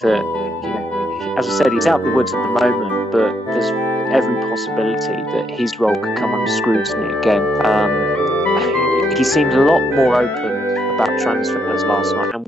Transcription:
0.06 E2 G3 E4 B4 B5
0.34 G3 E4 B4 A5
0.63 E2 G3 E4 B4 G5
0.91 G3 E4 B4 B5
1.19 G2 G3 D4 B4
1.46 G3 D4 B4 E6
1.75 F#2 A3 D#4 A4 D6
1.90 B5
2.03 A3 D#4 A4 C6
2.32 G2 B3 D4 G4 B5
2.61 B3 D4 G4
2.89 G2 B3 D4 G4 D6
3.17 B3 D4 G4
3.46 C3 A3 E4 A4 E5
3.75 G5
4.05 A3 E4 A4 A5
4.36 G5
4.66 D3 A3 D4 A4 F#5
5.27 B4
5.58 A4
5.87 G2 G3 G4 G5
6.02 A2 A3 A5
6.17 B2 B3 B5
6.46 A2 A3 A5
6.74 G2 G3 G5
6.88 D2 D3 D5
7.02 A4
7.59 B4
8.16 F2 D3 G4 A4 D6
8.31 F3
8.45 G3 B5
8.60 B3
8.73 E2 C3 G4 C6
8.89 E3
9.03 G3 G5
9.17 C4
9.32 D2 D3 A4 A5
9.47 G3
9.62 A3
9.76 D4
9.91 D3 F#4 B4 G5
10.06 F#3 F#5
10.20 A3 A4 E5
10.34 D4 F#5
10.47 G2 B3 B4 G5
10.77 B5
11.05 G2 C4 A4 C5 A5
11.20 F#5
11.34 G5
11.48 D5
11.62 F#2 D4 A4
11.91 B4
12.18 G2 D4 B4

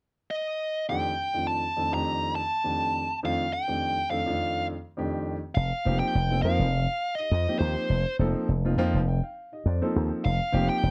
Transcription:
0.31 D#5
0.89 F2 D#3 A3 C4 D4 G4 G5
1.19 D4 G4
1.34 F2 D#3 A3 C4 D4 F4
1.47 A5
1.77 F2 D#3 A3 C4 D4 A4
1.92 F2 D#3 A3 C4 D4 G4 A#5
2.35 A5
2.64 F2 D#3 A3 C4 D4 G4
3.23 F2 D#3 A3 C4 D4 F4 F5
3.51 D4 A4 G5
3.68 F2 D#3 A3 C4 D4 G4
4.10 F2 D#3 A3 C4 D4 A4 F5
4.26 F2 D#3 A3 C4 D4 F4
4.97 F2 D#3 A3 C4 D4 G4
5.55 F1 F5
5.85 F1 F3 A#3 C4 D#4 G4
5.99 G5
6.15 F1
6.30 F3 A#3 C4 D#4 A4
6.42 F2 F3 A#3 C4 D#4 A#4 F5
6.59 F1
6.73 D#4 G4
7.15 D#4 D#5
7.20 G4
7.31 F2
7.48 F3 A#3 C4 D#4 G4
7.59 D#2 C5
7.90 F1
8.19 F1 F3 A#3 C4 D#4 A4
8.48 F1
8.65 F3 A#3 C4 D#4 F4
8.77 F2 F3 A#3 C4 D#4 F4 G5
8.94 F1 F5
9.07 D#4 F4 G5
9.24 F5
9.52 D#4 G4 D#5
9.66 F2 D5
9.82 F3 A#3 C4 D#4 A4 C5
9.96 D#2
10.25 F1 F5
10.52 F1 F3 A#3 C4 D#4 G4
10.69 G5
10.83 F1

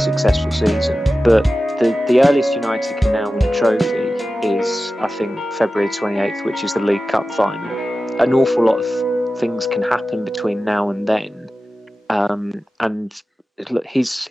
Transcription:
Already playing: C#3 F#3 B3 D#4 D#5
0.13 closed hi-hat
0.28 D#2 C#4, kick, closed hi-hat
0.51 D#4, closed hi-hat
0.66 B3, snare, closed hi-hat
0.71 C#5
1.06 C#2 C#3, kick, closed hi-hat
1.10 D#5
1.30 closed hi-hat
1.44 C#3 F4, kick, closed hi-hat
1.69 closed hi-hat
1.84 B3, closed hi-hat
2.09 closed hi-hat
2.23 F4 C#5, snare, closed hi-hat
2.62 B3, closed hi-hat
2.86 closed hi-hat
3.02 G#3 C#5, kick, closed hi-hat
3.25 closed hi-hat
3.41 F4 B4, kick, closed hi-hat
3.65 closed hi-hat
3.80 B3, snare, closed hi-hat
4.19 F4 A#4, closed hi-hat
4.43 closed hi-hat
4.59 F#3 A#4
4.98 E4
5.37 A#4
5.76 E4
6.15 C#4
6.53 A#4
6.92 E4
7.30 A#4
7.65 B2
7.69 F#3 B4
7.78 D#4

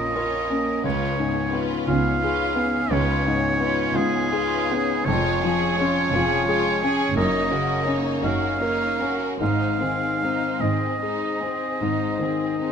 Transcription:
Already playing: A#1 F2 A#2 A#3 C#4 F4 A#4 D#5
0.14 C#4 F4 A#4 C#5
0.49 A#3 C#4 A#4
0.83 C#2 C#3 C#4 F4 B4 C#5
1.17 G#2 B3 C#4 G#4
1.52 B3 C#4 F4 B4
1.87 C#2 C#3 B3 C#4 F4 G#4 F5
2.21 C#4 F4 G#4 B4
2.54 B3 C#4 G#4
2.89 C#2 C#3 C#4 F4 B4 C#5
3.23 G#2 B3 C#4 G#4
3.59 B3 C#4 F4 B4
3.94 C#2 C#3 B3 C#4 F4 G#4
4.30 C#4 F4 G#4 B4
4.68 B3 G#4
4.72 C#4
5.05 F1 F2 G#3 F4 C#5
5.10 C#5
5.42 F3 C#4 G#4
5.47 G#4
5.77 G#3 C#4 F4 C#5
6.11 F1 C#4 G#4
6.15 F2 F4 G#4
6.45 G#3 F4 G#4
6.50 C#5
6.81 C#4 G#4
7.15 F#1 F#2 A#3 D#4 C#5 D#5
7.49 C#3 C#4 F#4 A#4
7.84 A#3 C#4 D#4 C#5
8.22 F#1 F#2 C#4 D#4 F#4 A#4 F5
8.60 A#3 D#4 A#4 C#5
8.99 C#4 F#4 A#4
9.39 G#1 G#2 G#3 D#4 C5 F5
9.79 D#3 C4 G#4
10.19 G#3 C4 D#4 C5
10.60 G#1 G#2 C4 D#4 G#4 D#5
11.00 G#3 D#4 G#4 C5
11.41 C4 G#4
11.80 G#1 G#2 G#3 D#4 C5
12.17 D#3 C4 G#4
12.21 C4
12.58 G#3 C4 D#4 C5

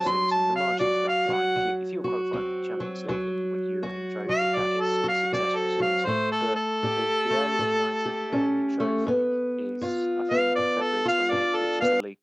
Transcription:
Already playing: F#4
0.06 D2 F#3 C6
0.32 A5
0.55 F5
0.79 D2 F#4 D5
1.08 F5
1.29 F#3
1.33 F#5
1.56 D2
2.04 F#4
2.33 D2 C4
2.80 F#3
3.08 D2 F#3
3.83 D2 F#4
4.29 F#3 F5
4.55 D2 D5
4.81 A4
5.04 F#4
5.08 F5
5.32 D2 C4 D5
5.56 A4
5.80 F#3 F5
6.05 A2 A3 C5
6.32 A4
6.56 A4
6.83 A2 G4
7.30 A3
7.59 A2
8.05 G4
8.32 A2 C#4
8.80 A3
9.07 G2 B3
9.81 G2 F4
10.31 B3 F5
10.56 G2 D5
10.81 A4
11.05 F4 F5
11.31 G2 D4 D5
11.55 A4
11.81 B3 F5

